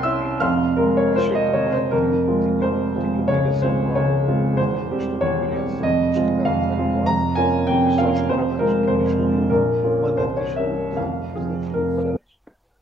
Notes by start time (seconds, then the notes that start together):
Already playing: C2 C5 G5 C6
0.03 C#4 E4 E5 E6
0.40 F1 F2 F5 C6 F6
0.77 G#3 A#4
0.97 C#5
1.16 C4 F4 C5
1.35 D#5
1.53 C3 C#5
1.73 C5
1.91 F1 F2 A#4
2.27 G#3 C4 F4
2.62 F1 F2 C5
2.96 G#3 C4 F4
3.28 C#1 C#2 C#5
3.62 G#3 C4 F4 C5
3.95 C#1 C#2 C#5
4.28 G#3 C4 F4
4.54 E1 C5
4.59 E2
4.90 G3 C4 G4
5.21 E1 E2 C#5
5.52 G3 C4 G4
5.80 F1 F2 D#5
6.15 G#3 C4 F4
6.45 F1 F2 F5
6.77 G#3 C4 F4
7.02 F2 A#5
7.07 F1
7.35 A#3 C#4 F4 G#5
7.67 F1 F2 G5
7.98 A#3 C#4 F4 F5
8.29 F1 F2 C5
8.59 G#3 C4 F4 A#4
8.88 F1 F2 C5
9.19 G#3 C4 F4
9.50 A#1 A#2 A#4
9.84 A#3 C#4 F4
10.17 C1 C2 C5
10.37 C#5
10.56 G3 C#4 A#4 E5
10.92 F1
10.97 F2 F5
11.35 F3 C4 G#4
11.74 F1 F2 A#4
12.13 F3 C4 G#4